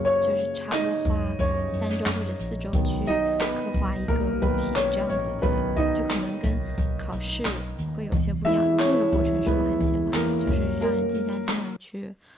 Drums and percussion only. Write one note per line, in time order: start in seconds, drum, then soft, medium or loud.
0.05 closed hi-hat medium
0.38 closed hi-hat medium
0.71 snare loud
0.71 clap medium
0.71 closed hi-hat medium
1.05 kick medium
1.05 closed hi-hat medium
1.39 kick medium
1.39 closed hi-hat medium
1.56 closed hi-hat soft
1.73 closed hi-hat medium
1.89 snare soft
2.06 snare medium
2.06 clap medium
2.06 closed hi-hat medium
2.39 closed hi-hat medium
2.73 kick loud
2.73 closed hi-hat medium
3.06 closed hi-hat medium
3.24 closed hi-hat soft
3.40 snare loud
3.40 clap medium
3.40 closed hi-hat medium
3.74 kick medium
3.74 closed hi-hat medium
4.08 kick medium
4.08 closed hi-hat medium
4.42 kick medium
4.42 closed hi-hat medium
4.76 snare medium
4.76 clap medium
4.76 closed hi-hat medium
5.09 closed hi-hat medium
5.43 kick loud
5.43 closed hi-hat medium
5.77 kick medium
5.77 closed hi-hat medium
6.10 snare medium
6.10 clap medium
6.10 closed hi-hat medium
6.44 kick medium
6.44 closed hi-hat medium
6.78 kick medium
6.78 closed hi-hat medium
7.12 closed hi-hat medium
7.45 snare medium
7.45 clap medium
7.45 closed hi-hat medium
7.78 closed hi-hat medium
8.12 kick loud
8.12 closed hi-hat medium
8.46 closed hi-hat medium
8.63 closed hi-hat soft
8.79 snare loud
8.79 clap medium
8.79 closed hi-hat medium
9.13 kick medium
9.13 closed hi-hat medium
9.47 kick medium
9.47 closed hi-hat medium
9.81 kick medium
9.81 closed hi-hat medium
10.14 snare medium
10.14 clap medium
10.14 closed hi-hat medium
10.47 kick loud
10.47 closed hi-hat medium
10.81 closed hi-hat medium
11.14 closed hi-hat medium
11.32 closed hi-hat medium
11.48 snare loud
11.48 clap medium
11.48 closed hi-hat medium